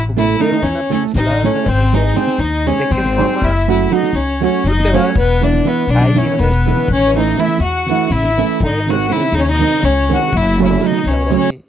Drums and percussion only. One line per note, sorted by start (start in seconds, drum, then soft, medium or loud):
0.17 snare soft
0.40 snare soft
0.52 snare soft
0.63 snare soft
0.90 snare soft
1.13 snare soft
1.29 snare soft
1.44 snare soft
1.66 kick medium
1.93 snare soft
2.16 snare soft
2.27 snare soft
2.38 snare soft
2.67 snare soft
2.91 snare soft
3.05 snare soft
3.19 snare soft
3.42 kick medium
3.69 snare soft
3.92 snare soft
4.03 snare soft
4.13 snare soft
4.42 snare soft
4.65 snare soft
4.79 snare soft
4.93 snare soft
5.16 kick medium
5.41 snare soft
5.53 snare soft
5.64 snare soft
5.87 snare soft
6.01 snare soft
6.14 snare soft
6.37 snare soft
6.50 snare soft
6.77 snare soft
6.88 kick medium
7.13 snare soft
7.36 snare soft
7.48 snare soft
7.58 snare soft
7.86 snare soft
8.10 snare soft
8.24 snare soft
8.37 snare soft
8.60 kick medium
8.87 snare soft
9.10 snare soft
9.20 snare soft
9.31 snare soft
9.59 snare soft
9.83 snare soft
10.11 snare soft
10.33 kick medium
10.58 snare soft
10.80 snare soft
10.91 snare soft
11.03 snare soft
11.30 snare soft